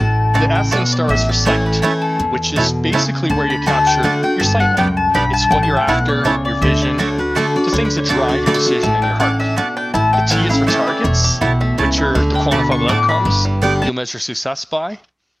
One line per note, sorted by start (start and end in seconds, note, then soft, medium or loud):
0.00 0.70 A1 loud
0.00 0.68 A2 medium
0.00 0.51 A5 medium
0.34 0.70 C#3 medium
0.34 0.44 A3 medium
0.34 0.38 D4 medium
0.34 0.44 F#4 loud
0.34 0.44 D5 loud
0.34 0.44 A5 loud
0.55 0.72 G5 medium
0.71 1.07 B2 loud
0.71 0.81 A3 loud
0.71 0.81 A3 medium
0.71 0.75 D4 medium
0.71 0.81 F#4 medium
0.71 0.81 D5 medium
0.71 0.91 F#5 medium
0.71 0.82 A5 loud
0.92 1.08 D5 medium
1.08 1.81 A1 loud
1.08 1.79 A2 medium
1.08 1.28 E5 loud
1.29 1.45 D5 medium
1.45 1.81 E3 medium
1.45 1.55 A3 medium
1.45 1.81 A3 loud
1.45 1.55 A3 medium
1.45 1.55 C#4 medium
1.45 1.82 C#4 loud
1.45 1.55 E4 medium
1.45 1.82 E4 medium
1.45 1.55 C#5 medium
1.45 1.65 C#5 medium
1.45 1.56 A5 loud
1.66 1.82 B4 medium
1.82 2.18 E3 medium
1.82 1.92 A3 medium
1.82 2.18 A3 medium
1.82 1.92 A3 medium
1.82 2.18 C#4 medium
1.82 1.92 C#4 medium
1.82 1.92 E4 medium
1.82 2.19 E4 loud
1.82 2.01 C#5 medium
1.82 1.92 C#5 medium
1.82 1.92 A5 loud
2.02 2.89 A4 medium
2.19 2.92 E2 medium
2.19 2.90 E2 loud
2.56 2.91 B2 medium
2.56 2.66 A3 medium
2.56 2.65 A3 medium
2.56 2.66 C#4 medium
2.56 2.66 E4 medium
2.56 2.66 C#5 loud
2.56 2.66 A5 loud
2.92 3.28 C#3 medium
2.92 3.02 A3 medium
2.92 3.02 C#4 medium
2.92 3.03 E4 loud
2.92 3.03 E4 medium
2.92 3.03 C#5 medium
2.92 3.03 A5 loud
3.30 4.02 D2 loud
3.30 3.65 D3 medium
3.30 3.49 A5 medium
3.50 3.66 B5 loud
3.66 4.02 D3 medium
3.66 3.76 A3 medium
3.66 4.02 A3 medium
3.66 3.76 A3 medium
3.66 4.03 D4 medium
3.66 3.70 D4 medium
3.66 3.76 F#4 loud
3.66 4.03 F#4 medium
3.66 3.77 D5 medium
3.66 3.86 A5 loud
3.66 3.77 A5 loud
3.87 4.03 G5 loud
4.03 4.22 D3 medium
4.03 4.13 A3 medium
4.03 4.22 A3 medium
4.03 4.13 A3 medium
4.03 4.23 D4 loud
4.03 4.07 D4 medium
4.03 4.13 F#4 loud
4.03 4.22 F#4 loud
4.03 4.14 D5 medium
4.03 4.23 F#5 medium
4.03 4.14 A5 medium
4.23 4.41 D4 medium
4.23 4.40 F#4 medium
4.23 4.40 G5 loud
4.40 4.65 G1 loud
4.40 4.77 G2 medium
4.40 4.60 A5 loud
4.60 4.77 F#5 medium
4.77 5.09 C#2 medium
4.77 5.12 F#2 medium
4.77 4.87 G3 medium
4.77 4.87 B3 loud
4.77 4.87 B3 medium
4.77 4.87 D4 medium
4.77 4.87 G4 loud
4.77 4.87 D5 medium
4.77 4.96 G5 medium
4.77 4.87 G5 loud
4.97 5.14 A5 medium
5.14 5.46 B1 medium
5.14 5.50 G2 medium
5.14 5.23 G3 medium
5.14 5.24 B3 medium
5.14 5.24 D4 medium
5.14 5.24 G4 medium
5.14 5.24 D5 loud
5.14 5.24 G5 medium
5.14 5.33 B5 loud
5.33 5.50 A5 loud
5.51 5.75 A1 loud
5.51 6.22 A2 loud
5.51 5.62 G5 loud
5.63 5.75 A5 loud
5.77 5.88 G5 medium
5.87 6.19 B1 medium
5.87 6.24 B2 medium
5.87 5.97 A3 medium
5.87 5.97 C#4 medium
5.87 5.98 E4 loud
5.87 5.97 E4 medium
5.87 5.98 C#5 loud
5.87 6.07 F#5 medium
5.87 5.98 A5 loud
6.08 6.25 D5 medium
6.24 6.56 C#2 medium
6.24 6.60 C#3 medium
6.24 6.34 A3 medium
6.24 6.34 C#4 medium
6.24 6.34 E4 medium
6.24 6.35 C#5 medium
6.24 6.44 C#5 medium
6.24 6.35 A5 loud
6.45 6.62 D5 medium
6.61 7.34 D2 loud
6.61 6.98 D3 loud
6.61 6.81 E5 loud
6.82 6.98 D5 medium
6.98 7.18 D3 medium
6.98 7.08 A3 medium
6.98 7.18 A3 medium
6.98 7.02 D4 medium
6.98 7.18 D4 medium
6.98 7.08 F#4 loud
6.98 7.17 F#4 medium
6.98 7.18 C#5 medium
6.98 7.09 D5 medium
6.98 7.09 A5 loud
7.18 7.36 D4 soft
7.18 7.35 F#4 medium
7.18 7.36 B4 medium
7.35 7.55 D3 medium
7.35 7.45 A3 medium
7.35 7.55 A3 loud
7.35 7.39 D4 medium
7.35 7.56 D4 loud
7.35 7.45 F#4 loud
7.35 7.54 F#4 loud
7.35 7.56 A4 medium
7.35 7.46 D5 loud
7.35 7.46 A5 loud
7.56 7.73 D4 medium
7.56 7.72 F#4 medium
7.56 7.73 D5 loud
7.73 8.45 D2 loud
7.73 8.08 D3 medium
7.73 8.08 D4 medium
7.73 7.85 C#5 medium
7.85 7.97 B4 medium
7.97 8.09 C#5 medium
8.09 8.28 D3 loud
8.09 8.19 A3 medium
8.09 8.29 A3 medium
8.09 8.28 D4 medium
8.09 8.29 D4 medium
8.09 8.19 F#4 medium
8.09 8.28 F#4 medium
8.09 8.27 D5 medium
8.09 8.19 D5 medium
8.09 8.20 A5 medium
8.28 8.65 D4 medium
8.28 8.47 D4 medium
8.28 8.46 F#4 medium
8.28 8.63 D5 medium
8.46 8.65 D3 medium
8.46 8.54 G3 medium
8.46 8.56 A3 medium
8.46 8.66 A3 loud
8.46 8.66 D4 loud
8.46 8.56 F#4 loud
8.46 8.65 F#4 loud
8.46 8.56 D5 loud
8.46 8.57 A5 loud
8.54 8.82 A3 medium
8.66 9.02 D4 medium
8.66 8.84 D4 soft
8.66 8.83 F#4 medium
8.83 9.56 A1 medium
8.83 9.54 A2 medium
8.83 10.14 A3 medium
8.83 9.02 A5 loud
9.02 9.20 D4 medium
9.02 9.19 G5 loud
9.20 9.30 A3 medium
9.20 9.55 C#4 medium
9.20 9.40 D4 medium
9.20 9.30 F#4 medium
9.20 9.30 D5 loud
9.20 9.39 F#5 loud
9.20 9.30 A5 loud
9.40 9.56 D4 medium
9.40 9.57 E5 medium
9.56 9.93 B2 loud
9.56 9.66 A3 medium
9.56 9.76 D4 medium
9.56 9.67 F#4 medium
9.56 9.67 D5 medium
9.56 9.76 F#5 medium
9.56 9.67 A5 medium
9.77 9.94 D4 medium
9.77 9.93 G5 loud
9.94 10.67 A1 loud
9.94 10.65 A2 loud
9.94 10.47 E4 medium
9.94 10.13 A5 loud
10.13 10.71 A3 medium
10.13 10.30 G5 loud
10.30 10.50 E3 medium
10.30 10.40 A3 medium
10.30 10.50 A3 medium
10.30 10.84 C#4 medium
10.30 10.50 C#4 medium
10.30 10.40 E4 medium
10.30 10.49 E4 medium
10.30 10.41 C#5 loud
10.30 10.49 F#5 medium
10.30 10.41 A5 loud
10.49 10.68 C#4 medium
10.49 10.86 E4 medium
10.49 10.67 E4 medium
10.49 10.67 F5 medium
10.67 11.03 E3 medium
10.67 10.77 A3 medium
10.67 11.03 A3 medium
10.67 11.04 C#4 loud
10.67 10.77 E4 medium
10.67 11.04 E4 medium
10.67 11.21 G4 medium
10.67 10.78 C#5 medium
10.67 10.87 E5 medium
10.67 10.78 A5 medium
10.87 11.38 E4 medium
10.87 11.04 D5 medium
11.04 11.29 E1 medium
11.04 11.75 E2 medium
11.04 11.57 A3 medium
11.04 11.75 C#5 medium
11.24 11.75 G4 medium
11.41 11.73 B1 loud
11.41 11.77 B2 medium
11.41 11.51 A3 medium
11.41 11.51 E4 loud
11.41 11.94 E4 medium
11.41 11.51 C#5 medium
11.41 11.62 F#5 loud
11.41 11.52 A5 loud
11.60 12.12 A3 medium
11.60 12.21 E5 loud
11.78 12.10 C#2 medium
11.78 12.14 C#3 medium
11.78 12.15 E3 medium
11.78 11.88 A3 medium
11.78 11.88 E4 medium
11.78 11.88 C#5 loud
11.78 11.88 A5 loud
11.98 12.15 E4 medium
12.15 12.88 D2 loud
12.15 12.86 D3 medium
12.15 12.68 A3 medium
12.34 12.51 D4 medium
12.34 12.52 G5 medium
12.51 12.87 B2 medium
12.51 12.61 A3 loud
12.51 12.70 D4 medium
12.51 12.62 F#4 loud
12.51 12.62 D5 medium
12.51 12.62 A5 loud
12.51 12.71 B5 medium
12.72 12.88 D4 medium
12.72 12.88 C#6 loud
12.88 13.24 A2 medium
12.88 12.98 A3 medium
12.88 13.08 D4 medium
12.88 12.99 F#4 loud
12.88 12.99 D5 loud
12.88 12.99 A5 loud
12.88 13.08 D6 loud
13.09 13.26 D4 medium
13.09 13.43 B5 loud
13.25 13.89 G1 loud
13.25 13.89 G2 medium
13.25 13.79 B3 medium
13.45 13.89 G3 medium
13.62 13.81 D3 medium
13.62 13.81 G3 medium
13.62 13.72 B3 medium
13.62 13.82 B3 loud
13.62 13.89 D4 medium
13.62 13.72 G4 loud
13.62 13.81 G4 medium
13.62 13.72 D5 loud
13.62 13.73 G5 loud
13.82 13.89 B3 soft
13.82 13.89 G4 medium
13.82 13.89 A5 loud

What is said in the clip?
The S in STAR is for sight, which is basically where you capture your sight line. It's what you're after, your vision, the things that drive your decision in your heart. The T is for targets, which are the quantifiable outcomes you'll measure success by.